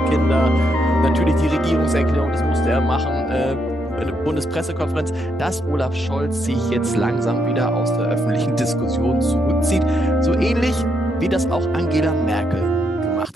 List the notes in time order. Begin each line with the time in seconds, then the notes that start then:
0.00 D#2 D#3 C4 C6
0.20 G3 D#4
0.37 D#3 C4
0.57 G3 D#4
0.74 D#2 D#3 C4 A#5
0.94 G3 D#4
1.12 D#3 C4 D5
1.31 G3 D#4
1.50 D#2 C4 F4 D#5
1.68 A3 D#4
1.86 C4 F4
2.06 A3 D#4
2.25 D#2 C4 F4 G5
2.45 A3 D#4
2.65 C4 F4
2.85 A3 D#4
3.05 D2 D4 F4 F5
3.25 A#3 D4
3.45 D4 F4 A#4
3.69 A#3 D4
3.88 F2 C4 F4 C5
4.12 A3 A4
4.33 C4 F4
4.54 A3 A4
4.76 F2 C4 F4
4.98 A3 A4
5.20 C4 F4
5.40 A3 A4
5.61 F2 C4 F4
5.83 A3 A4
6.05 A3 C4
6.26 A3
6.44 A#2 G3 A#3 D5
6.87 F4
7.26 F3 D4 G5
8.04 A#3 D#4 F5
8.42 D4
8.64 A#3
8.82 D#2 C4
9.23 D4
9.59 C4 D#4
10.00 C4
10.36 A3 C4 D#5
10.74 A#3
11.09 F2 A3 C4 D5
11.49 F4
11.84 A3 D#4 C5
12.23 C4
12.58 A2 F4 C5
12.98 D#4